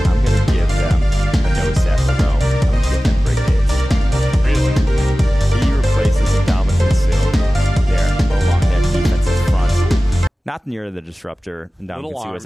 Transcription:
<<
  \new Staff \with { instrumentName = "Digital synth lead" } { \time 4/4 \key g \minor \tempo 4 = 140 c''16 r16 c''8 ees''8 f''8 r16 f''8. r16 g''8 r16 | ees''8 r16 f''8 r16 d''8 r16 ees''8 r4 d''16~ | d''16 r16 d''8 f''8 d''8 r16 c''8. r16 bes'8 r16 | d''8 r16 d''8 r16 c''8 r16 d''8 r4 c''16~ |
c''16 r16 c''8 ees''8 f''8 r16 f''8. r16 g''8 r16 | d''8 r16 d''8 r16 c''8 r16 d''8 r4 c''16 | }
  \new Staff \with { instrumentName = "Supersaw synth" } { \time 4/4 \key g \minor <a' c''>16 r16 <a' c''>8 <g' ees''>8 <d'' f''>8 r16 <d'' f''>8. r16 <bes' g''>8 r16 | <c'' ees''>8 r16 <d'' f''>8 r16 <bes' d''>8 r16 <c'' ees''>8 r4 <bes' d''>16~ | <bes' d''>16 r16 <bes' d''>8 <d'' f''>8 <bes' d''>8 r16 <ees' c''>8. r16 <g' bes'>8 r16 | <bes' d''>8 r16 <bes' d''>8 r16 <a' c''>8 r16 <bes' d''>8 r4 <a' c''>16~ |
<a' c''>16 r16 <a' c''>8 <g' ees''>8 <d'' f''>8 r16 <d'' f''>8. r16 <bes' g''>8 r16 | <f' d''>8 r16 <f' d''>8 r16 <a' c''>8 r16 <f' d''>8 r4 <a' c''>16 | }
  \new Staff \with { instrumentName = "Analog synth pad" } { \clef bass \time 4/4 \key g \minor <d g bes f'>8 <d g bes f'>8 <d g bes f'>16 <d g bes f'>8 <d g bes f'>16 <d g bes f'>8 <d g bes f'>8 <d g bes f'>16 <d g bes f'>8 <d g bes f'>16 | <ees g c' g'>8 <ees g c' g'>8 <ees g c' g'>16 <ees g c' g'>8 <ees g c' g'>16 <ees g c' g'>8 <ees g c' g'>8 <ees g c' g'>16 <ees g c' g'>8 <ees g c' g'>16 | <ees g c' g'>8 <ees g c' g'>8 <ees g c' g'>16 <ees g c' g'>8 <ees g c' g'>16 <ees g c' g'>8 <ees g c' g'>8 <ees g c' g'>16 <ees g c' g'>8 <ees g c' g'>16 | <d g bes f'>8 <d g bes f'>8 <d g bes f'>16 <d g bes f'>8 <d g bes f'>16 <d g bes f'>8 <d g bes f'>8 <d g bes f'>16 <d g bes f'>8 <d g bes f'>16 |
<d g bes f'>8 <d g bes f'>8 <d g bes f'>16 <d g bes f'>8 <d g bes f'>16 <d g bes f'>8 <d g bes f'>8 <d g bes f'>16 <d g bes f'>8 <d g bes f'>16 | <d f a f'>8 <d f a f'>8 <d f a f'>16 <d f a f'>8 <d f a f'>16 <d f a f'>8 <d f a f'>8 <d f a f'>16 <d f a f'>8 <d f a f'>16 | }
  \new Staff \with { instrumentName = "Analog synth bass" } { \clef bass \time 4/4 \key g \minor r8 g,,8 r8 g,,8 r8 g,,8 r8 f,,8 | r8 c,8 r8 c,8 r8 c,8 r8 bes,,8 | r8 c,8 r8 c,8 r8 c,8 r8 c,8 | r8 g,,8 r8 g,,8 r8 g,,8 r8 f,,8 |
r8 g,,8 r8 g,,8 r8 g,,8 r8 f,,8 | r8 f,,8 r8 f,,8 r8 f,,8 r8 f,,8 | }
  \new DrumStaff \with { instrumentName = "Drums" } \drummode { \time 4/4 <hh bd cymr>8 hho16 hh16 <hh bd cymr sn>16 hh16 hho16 hh16 <hh bd cymr>8 hho16 hh16 <hh bd cymr sn>8 hho16 hh16 | <hh bd cymr>8 hho16 hh16 <hh bd cymr sn>16 hh16 hho16 hh16 <hh bd cymr>8 hho16 hh16 <hh bd cymr sn>8 hho16 hh16 | <hh bd cymr>8 hho16 hh16 <hh bd cymr sn>16 hh16 hho16 hh16 <hh bd cymr>8 hho16 hh16 <hh bd cymr sn>16 hh16 hho16 hh16 | <hh bd cymr>8 hho16 hh16 <hh bd cymr sn>16 hh16 hho16 hh16 <hh bd cymr>8 hho16 hh16 <hh bd cymr sn>8 hho16 hh16 |
<hh bd cymr>8 hho16 hh16 <hh bd cymr sn>16 hh16 hho16 hh16 <hh bd cymr>8 hho16 hh16 <hh bd cymr sn>8 hho16 hh16 | <hh bd cymr>8 hho16 hh16 <hh bd cymr sn>16 hh16 hho16 hh16 <hh bd cymr>8 hho16 hh16 <hh bd cymr sn>8 hho16 hh16 | }
>>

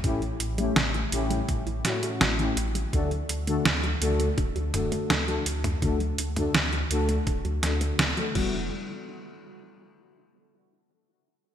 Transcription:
<<
  \new Staff \with { instrumentName = "Analog polysynth" } { \time 4/4 \key d \major \tempo 4 = 83 <a, a cis' e' g'>16 r8 <a, a cis' e' g'>16 r8 <a, a cis' e' g'>8 r8 <a, a cis' e' fis'>8. <a, a cis' e' g'>16 r8 | <d a d' fis' a'>16 r8 <d a d' fis' a'>16 r8 <d a d' fis' a'>8 r8 <d a d' fis' a'>8. <d a d' fis' a'>16 r8 | <d a d' fis' a'>16 r8 <d a d' fis' a'>16 r8 <d a d' fis' a'>8 r8 <d a d' fis' a'>8. <d a d' fis' a'>16 <g b e' fis'>8 | r1 | }
  \new Staff \with { instrumentName = "Synth arpeggio sound" } { \clef bass \time 4/4 \key d \major cis16 e16 r16 g16 cis16 e16 r16 g16 cis16 e16 r16 g16 cis16 e16 r16 g16 | d16 fis16 r16 a16 d16 fis16 r16 a16 d16 fis16 r16 a16 d16 fis16 r16 a16 | d16 fis16 r16 a16 d16 fis16 r16 a16 d16 fis16 r16 a16 d16 fis16 e8 | r1 | }
  \new Staff \with { instrumentName = "Detuned saw bass" } { \clef bass \time 4/4 \key d \major a,,8 a,,8 a,,8 a,,8 a,16 a,,16 a,16 r16 a,,8 a,,8 | d,8 d,8 d,8 d,8 d,,16 d,16 d,,16 r16 d,8 d,8 | d,8 d,8 d,8 d,8 d,,16 d,16 d,8 d,16 r16 e,,8 | r1 | }
  \new DrumStaff \with { instrumentName = "Drums" } \drummode { \time 4/4 <hh bd>16 hh16 hh16 hh16 <hh sn>16 hh16 hh16 hh16 <hh bd>16 hh16 <hh sn>16 hh16 <hh sn>16 hh16 hh16 hh16 | <hh bd>16 hh16 hh16 hh16 <hh sn>16 hh16 hh16 hh16 <hh bd>16 hh16 <hh toml>16 hh16 <hh sn>16 hh16 hh16 <hh toml>16 | <hh bd>16 hh16 hh16 <hh toml>16 <hh sn>16 hh16 hh16 hh16 <hh bd>16 hh16 <hh sn>16 hh16 <hh sn>16 hh16 <cymc bd>8 | r4 r4 r4 r4 | }
>>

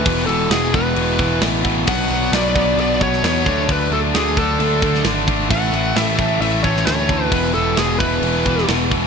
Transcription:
<<
  \new Staff \with { instrumentName = "Lead electric guitar" } { \time 4/4 \key e \mixolydian \tempo 4 = 132 b'8 a'8 gis'8 b'4. r4 | fis''4 d''4 d''8 cis''8 cis''4 | b'8 a'8 gis'8 a'4. r4 | fis''4 e''4 e''8 cis''8 cis''4 |
b'8 a'8 gis'8 b'4. r4 | }
  \new Staff \with { instrumentName = "Overdriven electric guitar" } { \time 4/4 \key e \mixolydian <e gis b e'>4. <e gis b e'>2~ <e gis b e'>8 | <b, fis b d'>4. <b, fis b d'>2 <d fis a d'>8~ | <d fis a d'>4 <d fis a d'>2~ <d fis a d'>8 r8 | <a, e a cis' e'>4. <a, e a cis' e'>2~ <a, e a cis' e'>8 |
<e gis b e'>4. <e gis b e'>2~ <e gis b e'>8 | }
  \new Staff \with { instrumentName = "Distorted electric guitar" } { \clef bass \time 4/4 \key e \mixolydian <e, b, e>8 <e, b, e>8 <e, b, e>8 <e, b, e>8 <e, b, e>8 <e, b, e>8 <e, b, e>8 <e, b, e>8 | <b, fis b>8 <b, fis b>8 <b, fis b>8 <b, fis b>8 <b, fis b>8 <b, fis b>8 <b, fis b>8 <d a d'>8 | <d a d'>8 <d a d'>8 <d a d'>8 <d a d'>8 <d a d'>8 <d a d'>8 <d a d'>8 <d a d'>8 | <a, e a>8 <a, e a>8 <a, e a>8 <a, e a>8 <a, e a>8 <a, e a>8 <a, e a>8 <a, e a>8 |
<e, b, e>8 <e, b, e>8 <e, b, e>8 <e, b, e>8 <e, b, e>8 <e, b, e>8 <e, b, e>8 <e, b, e>8 | }
  \new Staff \with { instrumentName = "Distorted electric guitar" } { \clef bass \time 4/4 \key e \mixolydian <e, b, e>8 <e, b, e>8 <e, b, e>8 <e, b, e>8 <e, b, e>8 <e, b, e>8 <e, b, e>8 <e, b, e>8 | <b, fis b>8 <b, fis b>8 <b, fis b>8 <b, fis b>8 <b, fis b>8 <b, fis b>8 <b, fis b>8 <d a d'>8 | <d a d'>8 <d a d'>8 <d a d'>8 <d a d'>8 <d a d'>8 <d a d'>8 <d a d'>8 <d a d'>8 | <a, e a>8 <a, e a>8 <a, e a>8 <a, e a>8 <a, e a>8 <a, e a>8 <a, e a>8 <a, e a>8 |
<e, b, e>8 <e, b, e>8 <e, b, e>8 <e, b, e>8 <e, b, e>8 <e, b, e>8 <e, b, e>8 <e, b, e>8 | }
  \new Staff \with { instrumentName = "Picked electric bass" } { \clef bass \time 4/4 \key e \mixolydian e,,8 e,,8 e,,4 e,,4 a,,4 | b,,8 b,,8 b,,4 b,,4 e,8 d,8 | d,8 d,8 d,4 d,4 gis,,4 | a,,8 a,,8 a,,4 a,,4 d,4 |
e,,8 e,,8 e,,4 e,,4 e,,4 | }
  \new DrumStaff \with { instrumentName = "Drums" } \drummode { \time 4/4 <cymc bd>8 cymc8 <cymc sn>8 <cymc bd>8 cymc8 <cymc bd>8 <cymc sn>8 <cymc bd>8 | <cymc bd>8 cymc8 <cymc sn>8 <cymc bd>8 cymc8 <cymc bd>16 sn16 <cymc sn>8 <cymc bd>8 | <cymc bd>8 cymc8 <cymc sn>8 <cymc bd>8 cymc8 <cymc bd>16 sn16 <cymc sn>8 <cymc bd>8 | <cymc bd>8 cymc8 <cymc sn>8 <cymc bd>8 cymc8 <cymc bd>16 sn16 <cymc sn>8 <cymc bd>8 |
<cymc bd>8 cymc8 <cymc sn>8 <cymc bd>8 cymc8 <cymc bd>16 sn16 <cymc sn>8 <cymc bd>8 | }
>>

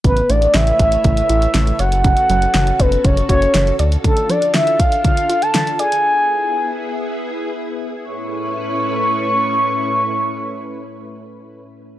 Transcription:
<<
  \new Staff \with { instrumentName = "Soft synth lead" } { \time 4/4 \key a \major \tempo 4 = 120 b'8 d''8 e''8 e''2 fis''8~ | fis''4. b'8 cis''8 cis''4 r8 | a'8 d''8 e''8 f''8 f''8. a''8. gis''8~ | gis''2. r4 |
cis'''1~ | cis'''1 | }
  \new Staff \with { instrumentName = "String machine" } { \time 4/4 \key a \major << { <a b' cis'' e''>2.~ <a b' cis'' e''>8 <cis' fis'>8~ | <cis' fis'>2.~ <cis' fis'>8 <d' f'>8~ | <d' f'>1 | <b e' gis'>1 |
<a, a cis' e' b'>1~ | <a, a cis' e' b'>1 | } \\ { a'1~ | a'1~ | a'1 | r1 |
r1 | r1 | } >> }
  \new Staff \with { instrumentName = "Synth arpeggio sound" } { \clef bass \time 4/4 \key a \major cis8 a8 cis8 r8 cis8 e'8 cis8 cis''8 | cis8 fis8 cis8 r8 cis8 fis'8 cis8 d''8 | d8 f8 d8 r8 d8 f'8 d8 d''8 | r1 |
r1 | r1 | }
  \new Staff \with { instrumentName = "Analog synth bass" } { \clef bass \time 4/4 \key a \major a,,8 a,,8 a,,8 a,,8 a,,8 a,,8 a,,8 fis,,8~ | fis,,8 fis,,8 fis,,8 fis,,8 fis,,8 fis,,8 fis,,8 d,8 | r1 | r1 |
r1 | r1 | }
  \new DrumStaff \with { instrumentName = "Drums" } \drummode { \time 4/4 <hh bd>16 hh16 hh16 hh16 <hh sn>16 hh16 <hh bd>16 hh16 <hh bd>16 hh16 hh16 hh16 <hh sn>16 hh16 hh16 hh16 | <hh bd>16 hh16 hh16 hh16 <hh sn>16 hh16 <hh bd>16 hh16 <hh bd>16 hh16 <hh bd>16 hh16 <hh sn>16 hh16 hh16 hh16 | <hh bd>16 hh16 hh16 hh16 <hh sn>16 hh16 <hh bd>16 hh16 <hh bd>16 hh16 hh16 hh16 <hh sn>16 hh16 hh16 hh16 | r4 r4 r4 r4 |
r4 r4 r4 r4 | r4 r4 r4 r4 | }
>>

